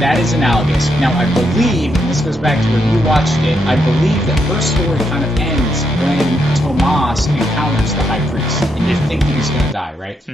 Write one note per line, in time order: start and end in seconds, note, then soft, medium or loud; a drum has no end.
0.02 0.13 D1 medium
0.02 0.12 D2 medium
0.13 0.60 A#1 loud
0.13 0.62 A#2 loud
0.13 snare loud
0.13 open hi-hat medium
0.53 kick medium
0.53 open hi-hat medium
0.63 1.09 D1 loud
0.63 1.11 D2 loud
0.74 kick medium
0.74 open hi-hat medium
1.11 1.50 F1 loud
1.11 1.52 F2 loud
1.11 open hi-hat medium
1.35 snare loud
1.35 open hi-hat medium
1.53 1.71 D1 loud
1.53 1.71 D2 loud
1.73 1.93 D1 medium
1.73 1.90 D2 medium
1.73 snare soft
1.73 open hi-hat medium
1.94 2.13 F1 loud
1.94 2.13 F2 loud
1.94 kick loud
1.94 snare medium
2.14 2.43 D1 medium
2.14 2.40 D2 medium
2.14 snare medium
2.44 2.55 D1 medium
2.44 2.53 D2 medium
2.44 snare medium
2.54 3.02 A1 loud
2.54 3.04 A2 loud
2.54 high tom medium
2.95 high tom medium
3.05 3.15 G1 medium
3.05 3.14 G2 loud
3.05 mid tom medium
3.15 3.52 D#1 medium
3.15 3.53 D#2 loud
3.15 kick medium
3.36 mid tom medium
3.55 3.75 G1 medium
3.55 3.76 G2 loud
3.55 mid tom loud
3.76 4.13 D#1 medium
3.76 4.14 D#2 loud
3.76 mid tom loud
3.97 floor tom medium
4.14 4.25 G1 medium
4.14 4.25 G2 loud
4.14 floor tom loud
4.25 4.36 D1 loud
4.25 4.35 D2 loud
4.25 floor tom loud
4.36 4.83 D1 medium
4.36 4.85 D2 loud
4.36 kick loud
4.36 crash loud
4.76 kick medium
4.76 open hi-hat medium
4.86 4.96 D1 medium
4.86 4.95 D2 medium
4.96 5.43 A#1 loud
4.96 5.45 A#2 loud
4.96 open hi-hat medium
5.00 snare loud
5.37 kick medium
5.37 open hi-hat medium
5.46 5.93 D1 loud
5.46 5.95 D2 loud
5.58 kick medium
5.58 open hi-hat medium
5.96 6.35 F1 medium
5.96 6.36 F2 loud
5.96 open hi-hat medium
6.19 snare loud
6.19 open hi-hat medium
6.37 6.56 D1 loud
6.37 6.55 D2 loud
6.57 6.78 D1 medium
6.57 6.74 D2 medium
6.57 open hi-hat medium
6.78 6.97 F1 loud
6.78 6.95 F2 loud
6.78 kick loud
6.78 open hi-hat medium
6.96 7.26 D1 medium
6.96 7.23 D2 medium
7.18 kick medium
7.18 open hi-hat medium
7.26 7.39 D1 medium
7.26 7.37 D2 medium
7.37 7.86 A1 loud
7.37 7.87 A2 loud
7.37 snare loud
7.37 open hi-hat medium
7.79 kick medium
7.79 open hi-hat medium
7.88 8.18 G1 loud
7.88 8.17 G2 loud
8.01 kick medium
8.01 open hi-hat medium
8.18 8.38 D1 medium
8.18 8.36 D2 medium
8.37 8.58 D1 loud
8.37 8.59 D2 loud
8.37 open hi-hat medium
8.59 8.78 D1 medium
8.59 8.79 D2 medium
8.59 snare loud
8.59 open hi-hat medium
8.79 8.97 F1 loud
8.79 8.98 F2 loud
8.98 9.19 D1 medium
8.98 9.17 D2 medium
8.98 snare soft
8.98 open hi-hat medium
9.20 9.67 D1 loud
9.20 9.70 D2 loud
9.20 kick loud
9.20 open hi-hat medium
9.42 snare soft
9.59 kick loud
9.59 open hi-hat medium
9.69 9.72 D1 medium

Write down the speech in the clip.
That is analogous. Now I believe, and this goes back to where you watched it, I believe that her story kind of ends when Tomas encounters the high priest. And you Yeah. think that he's gonna die, right?